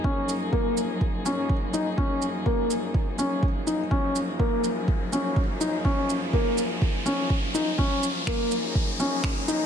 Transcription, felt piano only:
\new Staff \with { instrumentName = "Felt piano" } { \time 4/4 \key fis \major \tempo 4 = 124 cis'4 ais4 r8 cis'4 dis'8 | cis'4 ais4 r8 cis'4 dis'8 | cis'4 ais4 r8 cis'4 dis'8 | cis'4 ais4 r8 cis'4 dis'8 |
cis'4 ais4 r8 cis'4 dis'8 | }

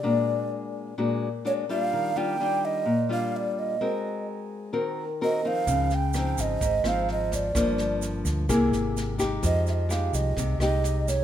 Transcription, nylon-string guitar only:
\new Staff \with { instrumentName = "Nylon-string guitar" } { \time 4/4 \key f \minor \tempo 4 = 128 << { <aes d' ges'>2 <aes d' ges'>8 r8 <aes d' ges'>8 <g d' f'>8~ | <g d' f'>8 <g d' f'>8 <g d' f'>4 r8 <g d' f'>4. | <c' ges' bes'>2 <c' ges' bes'>8 r8 <c' ges' bes'>8 <f c' ees'>8~ | <f c' ees'>8 r8 <f c' ees'>4 r8 <f c' ees'>4. |
<f bes d'>2 <bes e' gis'>4. <gis dis' g'>8~ | <gis dis' g'>4 <aes ees' g'>4. <aes ees' g'>4. | } \\ { bes,2 bes,2 | ees2 bes,2 | aes2 ees2 | des2 aes,2 |
g,2 c2 | f2 c2 | } >> }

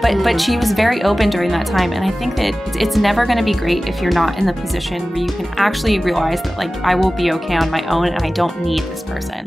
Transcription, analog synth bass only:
\new Staff \with { instrumentName = "Analog synth bass" } { \clef bass \time 4/4 \key ges \lydian \tempo 4 = 103 des,8. ees,16 r16 f,16 r16 des,16 r8 des,8 f,8 ges,,8 | a,,8 a,,8 a,,8 cis,8 gis,,8 a,,8 a,,8 e,,8 | ges,,8 r16 ges,,16 r16 bes,,16 r16 aes,,16 ges,,8 ges,,8 ges,16 r16 aes,,16 ges,,16 | aes,,8 r16 aes,,8 r16 aes,,8 aes,8 r16 ees,16 r8 c,8 | }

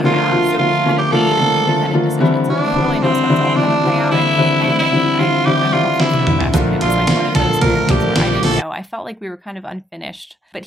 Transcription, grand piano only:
\new Staff \with { instrumentName = "Grand piano" } { \clef bass \time 4/4 \key c \mixolydian \tempo 4 = 111 <d f a bes f'>8 <d f a bes f'>8 <d f a bes f'>8 <d f a bes f'>8 <d f a bes f'>8 <d f a bes f'>8 <d f a bes f'>8 <d f a bes f'>8 | <d e g c' e'>8 <d e g c' e'>8 <d e g c' e'>8 <d e g c' e'>8 <d e g c' e'>8 <d e g c' e'>8 <d e g c' e'>8 <d e g c' e'>8 | <d e g c' e'>8 <d e g c' e'>8 <d e g c' e'>8 <d e g c' e'>8 <d e g c' e'>8 <d e g c' e'>8 <d e g c' e'>8 <d e g c' e'>8 | <d f a bes f'>8 <d f a bes f'>8 <d f a bes f'>8 <d f a bes f'>8 <d f a bes f'>8 <d f a bes g'>8 <d f a bes f'>8 <d f a bes f'>8 | }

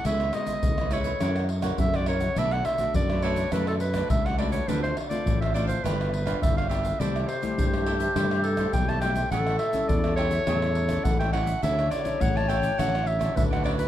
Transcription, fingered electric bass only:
\new Staff \with { instrumentName = "Fingered electric bass" } { \clef bass \time 4/4 \key d \major \tempo 4 = 104 cis,8 r8 cis,4 fis,4 fis,4 | b,,8 r8 fis,4 fis,4 cis,4 | d,8 r8 a,,4 g,,4 g,,4 | c,8 r8 g,4 g,4 b,,4 |
a,,8 r8 e,4 e,4 a,,4 | d,8 r8 a,,4 a,,4 d,4 | }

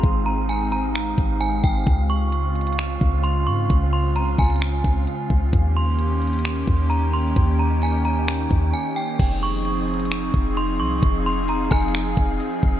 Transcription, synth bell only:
\new Staff \with { instrumentName = "Synth bell" } { \time 4/4 \key f \minor \tempo 4 = 131 r8 bes''8 aes''8 bes''4. aes''8 g''8 | r8 des'''2~ des'''8 c'''8 des'''8 | r8 c'''8 bes''8 aes''2~ aes''8 | r8 c'''2~ c'''8 bes''8 c'''8 |
r8 bes''8 aes''8 bes''4. aes''8 g''8 | r8 des'''2~ des'''8 c'''8 des'''8 | r8 c'''8 bes''8 aes''2~ aes''8 | }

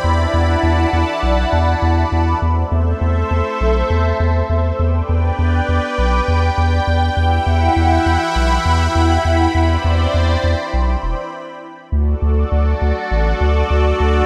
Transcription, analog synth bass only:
\new Staff \with { instrumentName = "Analog synth bass" } { \clef bass \time 4/4 \key d \mixolydian \tempo 4 = 101 e,8 e,8 e,8 e,8 b,,8 e,8 e,8 e,8 | e,8 e,8 e,8 e,8 b,,8 e,8 e,8 e,8 | e,8 e,8 e,8 e,8 b,,8 e,8 e,8 e,8 | e,8 e,8 e,8 e,8 b,,8 e,8 e,8 e,8 |
e,8 e,8 e,8 e,8 b,,8 e,,8 r4 | d,8 d,8 d,8 d,8 a,,8 d,8 d,8 d,8 | }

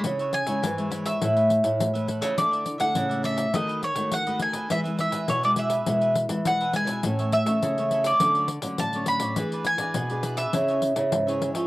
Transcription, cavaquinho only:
\new Staff \with { instrumentName = "Cavaquinho" } { \time 4/4 \key a \major \tempo 4 = 103 <e' b' cis'' e''>16 <b' cis'' e''>16 r16 <b' cis'' e''>16 <e' b' cis'' e''>16 <b' cis'' e''>16 <e' b' cis'' e''>16 <b' cis'' e''>16 <e' a' b' e''>16 <a' b' e''>16 r8. <a' b' e''>16 <e' a' b' e''>16 <a' b' e''>16 | <d' a' e''>16 <a' d'' e''>16 r16 <a' d'' e''>16 <d' a' d'' e''>16 <a' d'' e''>16 <d' a' d'' e''>16 <a' d'' e''>16 <dis' a' b' dis''>16 <a' b' dis''>16 r8. <a' b' dis''>16 <dis' a' b' dis''>16 <a' b' dis''>16 | <e' gis' b' e''>16 <gis' b' e''>16 r16 <gis' b' e''>16 <e' gis' b' e''>16 <gis' b' e''>16 <e' gis' b' e''>16 <gis' b' e''>16 <e' gis' b' e''>16 <gis' b' e''>16 r8. <gis' b' e''>16 <e' gis' b' e''>16 <gis' b' e''>16 | <e' a' cis'' e''>16 <a' cis'' e''>16 r16 <a' cis'' e''>16 <e' a' cis'' e''>16 <a' cis'' e''>16 <e' a' cis'' e''>16 <a' cis'' e''>16 <fis' a' cis'' d''>16 <a' cis'' d''>16 r8. <a' cis'' d''>16 <fis' a' cis'' d''>16 <a' cis'' d''>16 |
<e' gis' b' d''>16 <gis' b' d''>16 r16 <gis' b' d''>16 <e' gis' b' d''>16 <gis' b' d''>16 <e' gis' b' d''>16 <gis' b' d''>16 <e' gis' cis'' e''>16 <gis' cis'' e''>16 r8. <gis' cis'' e''>16 <e' gis' cis'' e''>16 <gis' cis'' e''>16 | }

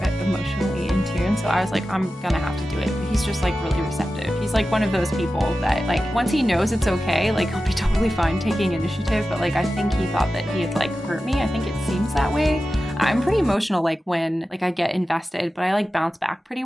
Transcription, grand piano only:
<<
  \new Staff \with { instrumentName = "Grand piano" } { \time 4/4 \key d \major \tempo 4 = 106 <cis' cis''>4 <b b'>8 cis''8 <b b'>8 <a a'>4 r8 | d''4 <b b'>4 <a a'>8 a'4 <b b'>8 | <cis' cis''>4 <b b'>8 <b b'>8 <d' d''>8 <fis' fis''>4 r8 | cis''4 <e' e''>16 <fis' fis''>8. <e' e''>8 <d' d''>8 <cis' cis''>8. r16 |
<cis' cis''>4 <e' e''>16 <fis' fis''>8. <e' e''>8 <d' d''>8 <cis' cis''>8. r16 | <cis' cis''>4 <b b'>8 <a a'>4. <cis' cis''>8. r16 | }
  \new Staff \with { instrumentName = "Grand piano" } { \time 4/4 \key d \major r4. <e a cis'>2~ <e a cis'>8 | <fis a d'>4. r4 <fis a d'>8 r4 | <d a>4. r4 <d a cis'>8 r4 | <fis a cis'>4. r2 r8 |
r4. <e a cis'>4. r4 | <fis a d'>4. r8 <fis a d'>8 r4. | }
>>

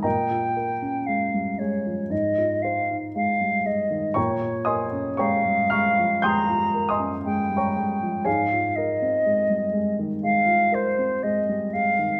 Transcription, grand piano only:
<<
  \new Staff \with { instrumentName = "Grand piano" } { \time 4/4 \key aes \major \tempo 4 = 59 <bes' ees'' g'' bes''>2.~ <bes' ees'' g'' bes''>8 r8 | <des'' g'' bes'' des'''>8 <ees'' aes'' c''' ees'''>8 <des'' g'' bes'' des'''>8 <f'' bes'' des''' f'''>8 \tuplet 3/2 { <g'' c''' ees''' g'''>4 <ees'' aes'' c''' ees'''>8~ <ees'' aes'' c''' ees'''>8 <des'' g'' bes'' des'''>4 } | <aes' des'' f'' aes''>2.~ <aes' des'' f'' aes''>8 r8 | }
  \new Staff \with { instrumentName = "Grand piano" } { \clef bass \time 4/4 \key aes \major bes,16 f'16 bes'16 des'16 aes16 g16 aes16 f16 aes,16 f'16 c''16 ees'16 aes16 g16 aes16 ees16 | bes,16 f'16 bes'16 des'16 aes16 g16 aes16 f16 aes16 f'16 bes'16 des'16 aes16 g16 aes16 f16 | aes,16 f'16 bes'16 c'16 aes16 g16 aes16 ees16 aes16 f'16 bes'16 c'16 aes16 g16 aes16 ees16 | }
>>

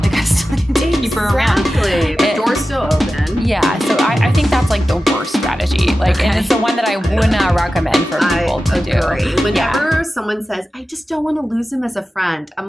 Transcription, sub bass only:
\new Staff \with { instrumentName = "Sub bass" } { \clef bass \time 4/4 \key fis \dorian \tempo 4 = 167 a,,4. b,,4 e,,4 cis,8 | e,,4. fis,,8 r4 gis,,8 e,,8~ | e,,4. fis,,8 r2 | cis,4. dis,,8 r4 e,,8 cis,8~ |
cis,4. dis,,8 r4. cis,16 cis,16 | fis,,4. gis,,8 r4 gis,,8 fis,,8~ | fis,,4. gis,,4 e,,8 r4 | }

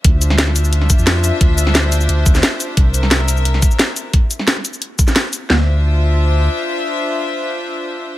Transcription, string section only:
\new Staff \with { instrumentName = "String section" } { \time 4/4 \key d \minor \tempo 4 = 176 << { <f' e''>1~ | <f' e''>1 | <bes' e''>1 | r1 |
<d' f' c'' e''>1~ | <d' f' c'' e''>1 | } \\ { <d' c''>1~ | <d' c''>1~ | <d' c''>1 | r1 |
r1 | r1 | } >> }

